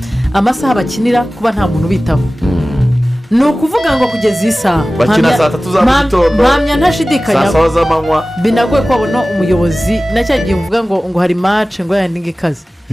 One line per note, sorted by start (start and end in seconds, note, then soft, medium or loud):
0.00 0.11 A#2 medium
0.12 0.23 C3 medium
0.24 0.74 D#3 medium
0.57 0.76 C#3 medium
0.57 0.77 F#3 soft
0.57 0.77 B3 soft
0.57 0.77 E4 medium
0.57 0.77 A4 medium
0.78 1.07 D3 soft
0.78 1.08 G3 soft
0.78 1.07 C4 soft
0.78 1.08 F4 soft
0.78 1.08 A#4 medium
1.11 1.23 D#3 medium
1.11 1.23 A3 soft
1.11 1.23 D4 soft
1.11 1.23 G4 soft
1.11 1.23 C5 medium
1.57 1.77 G2 medium
1.57 2.07 D#3 medium
1.57 2.07 A3 medium
1.57 2.07 D4 medium
1.57 2.08 G4 medium
1.57 2.08 C5 medium
1.77 1.89 A2 medium
1.90 2.10 A#2 medium
2.10 2.23 C3 medium
2.10 2.22 D3 medium
2.10 2.23 G3 medium
2.10 2.23 C4 medium
2.10 2.23 F4 soft
2.10 2.23 A#4 medium
2.23 2.42 D3 medium
2.43 2.87 D3 medium
2.43 2.55 D#3 loud
2.43 2.87 G3 medium
2.43 2.87 C4 medium
2.43 2.87 F4 medium
2.43 2.88 A#4 medium
2.57 2.76 D3 medium
2.77 3.07 B2 medium
3.42 3.54 F#3 medium
3.42 3.54 B3 medium
3.42 3.54 D4 medium
3.42 3.54 E4 medium
3.42 3.55 G#4 medium
3.78 4.46 E5 loud
3.89 4.71 A2 medium
4.45 4.58 D5 medium
4.57 4.78 B4 medium
4.75 4.87 A#2 medium
4.75 5.18 E3 medium
4.75 5.18 A3 medium
4.75 5.19 D4 medium
4.75 5.19 G4 medium
4.75 4.92 A4 medium
4.75 5.19 B4 medium
4.88 5.83 E2 medium
4.88 5.12 G4 medium
5.11 5.43 B4 medium
5.22 5.71 B2 medium
5.22 5.71 F#3 medium
5.22 5.72 E4 medium
5.22 5.71 A4 medium
5.22 5.72 C5 medium
5.86 6.82 A1 medium
6.22 6.52 D5 medium
6.53 6.84 D5 loud
6.73 7.16 E3 medium
6.73 7.16 A3 medium
6.73 7.17 D4 medium
6.73 7.17 G4 medium
6.73 7.17 B4 medium
6.86 7.48 A1 medium
6.86 6.95 E5 medium
7.07 7.52 F#5 loud
7.39 7.51 F#3 medium
7.39 7.51 B3 medium
7.39 7.51 E4 medium
7.39 7.51 A4 medium
7.39 7.51 C5 medium
7.51 7.83 A#1 medium
7.51 7.79 B4 medium
7.82 8.68 A1 medium
7.82 7.92 G5 medium
8.04 8.52 F#5 medium
8.50 8.69 F3 medium
8.50 8.69 A#3 medium
8.50 8.70 D#4 medium
8.50 8.70 G#4 medium
8.50 8.70 C5 medium
8.50 8.84 E5 medium
8.70 8.83 G1 medium
8.70 9.00 E3 medium
8.70 9.00 A3 medium
8.70 9.00 D4 medium
8.70 9.01 G4 medium
8.70 9.01 B4 medium
8.83 9.46 A1 medium
8.83 9.50 D5 medium
9.05 9.16 E3 medium
9.05 9.17 A3 soft
9.05 9.17 D4 soft
9.05 9.17 G4 medium
9.05 9.17 B4 medium
9.38 9.81 E3 medium
9.38 9.81 A3 medium
9.38 9.81 D4 medium
9.38 9.82 G4 medium
9.38 9.82 B4 medium
9.50 9.81 G1 medium
9.71 10.33 E5 medium
9.83 10.45 A1 medium
10.36 10.48 E3 medium
10.36 10.49 A3 medium
10.36 10.49 D4 medium
10.36 10.49 G4 medium
10.36 10.49 B4 medium
10.36 10.42 D5 medium
10.49 10.69 E2 medium
10.49 10.68 A4 medium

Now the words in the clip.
amasaha bakinira kuba nta muntu ubitaho. Ni ukuvuga ngo kugeza iyi saha Bakina saa tatu za mu gitondo, mpamya ntashidikanya. Saa saba z'amanywa. Binagoye ko babona umuyobozi na cya gihe uvuga ngo ngo hari mace ngo yandinge ikaze.